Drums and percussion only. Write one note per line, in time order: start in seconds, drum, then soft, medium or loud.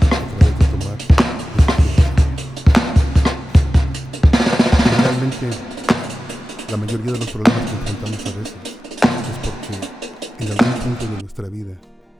0.02 kick loud
0.02 closed hi-hat medium
0.11 cross-stick loud
0.41 kick loud
0.41 closed hi-hat medium
0.61 kick medium
0.61 closed hi-hat medium
0.81 closed hi-hat medium
0.99 closed hi-hat medium
1.10 kick loud
1.19 snare loud
1.19 clap medium
1.19 closed hi-hat medium
1.39 closed hi-hat medium
1.59 kick loud
1.59 closed hi-hat medium
1.68 cross-stick loud
1.78 kick loud
1.78 open hi-hat medium
1.98 kick loud
1.98 closed hi-hat medium
2.17 kick loud
2.17 closed hi-hat medium
2.38 closed hi-hat medium
2.56 closed hi-hat medium
2.66 kick loud
2.76 snare loud
2.76 clap loud
2.76 closed hi-hat medium
2.96 kick loud
2.96 closed hi-hat medium
3.15 kick medium
3.15 closed hi-hat medium
3.25 cross-stick loud
3.55 kick loud
3.55 closed hi-hat medium
3.74 kick loud
3.74 closed hi-hat medium
3.94 closed hi-hat medium
4.13 closed hi-hat medium
4.23 kick loud
4.33 snare medium
4.40 snare medium
4.46 snare medium
4.53 snare medium
4.59 snare medium
4.66 snare medium
4.72 kick medium
4.72 snare medium
4.79 snare medium
4.85 snare loud
4.92 snare medium
4.98 snare loud
5.05 snare loud
5.12 closed hi-hat medium
5.31 closed hi-hat medium
5.51 closed hi-hat medium
5.70 closed hi-hat soft
5.77 closed hi-hat soft
5.83 closed hi-hat medium
5.89 snare loud
5.89 clap medium
5.96 closed hi-hat medium
6.03 closed hi-hat medium
6.09 closed hi-hat medium
6.29 closed hi-hat medium
6.49 closed hi-hat medium
6.59 closed hi-hat medium
6.68 closed hi-hat medium
6.88 closed hi-hat medium
7.08 closed hi-hat soft
7.14 closed hi-hat medium
7.21 closed hi-hat medium
7.27 closed hi-hat medium
7.46 snare loud
7.46 clap medium
7.66 closed hi-hat medium
7.86 closed hi-hat medium
8.06 closed hi-hat medium
8.12 closed hi-hat medium
8.19 closed hi-hat medium
8.25 closed hi-hat medium
8.45 closed hi-hat medium
8.65 closed hi-hat medium
8.84 closed hi-hat soft
8.91 closed hi-hat soft
8.97 closed hi-hat medium
9.03 snare loud
9.03 clap medium
9.10 closed hi-hat medium
9.17 closed hi-hat medium
9.23 closed hi-hat medium
9.43 closed hi-hat medium
9.63 closed hi-hat medium
9.72 closed hi-hat medium
9.82 closed hi-hat medium
10.02 closed hi-hat medium
10.22 closed hi-hat medium
10.41 closed hi-hat medium
10.46 closed hi-hat medium
10.51 closed hi-hat medium
10.56 closed hi-hat medium
10.60 snare loud
10.60 clap medium
10.65 closed hi-hat medium
10.70 closed hi-hat medium
10.75 closed hi-hat medium
10.80 closed hi-hat medium
11.00 closed hi-hat medium